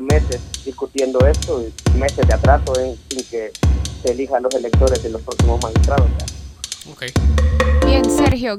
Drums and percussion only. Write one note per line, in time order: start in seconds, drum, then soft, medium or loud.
0.10 kick loud
0.10 closed hi-hat medium
0.32 closed hi-hat medium
0.54 closed hi-hat medium
0.98 closed hi-hat medium
1.20 kick loud
1.34 closed hi-hat medium
1.42 closed hi-hat medium
1.78 closed hi-hat soft
1.86 kick loud
1.86 closed hi-hat medium
2.09 closed hi-hat medium
2.23 kick loud
2.31 closed hi-hat medium
2.45 kick loud
2.67 closed hi-hat soft
2.75 closed hi-hat medium
3.11 closed hi-hat medium
3.19 closed hi-hat medium
3.55 closed hi-hat soft
3.63 kick loud
3.63 closed hi-hat medium
3.85 closed hi-hat medium
4.07 closed hi-hat medium
4.51 closed hi-hat medium
4.73 kick loud
4.87 closed hi-hat medium
4.95 closed hi-hat medium
5.31 closed hi-hat soft
5.39 kick loud
5.39 closed hi-hat medium
5.62 closed hi-hat medium
5.76 kick loud
5.84 closed hi-hat medium
5.98 kick loud
6.20 closed hi-hat soft
6.28 closed hi-hat medium
6.64 closed hi-hat medium
6.72 closed hi-hat medium
7.08 closed hi-hat soft
7.16 kick loud
7.16 closed hi-hat medium
7.38 cross-stick soft
7.38 open hi-hat medium
7.60 cross-stick loud
7.60 closed hi-hat medium
7.82 cross-stick medium
7.82 open hi-hat loud
8.04 closed hi-hat medium
8.26 kick loud
8.26 open hi-hat loud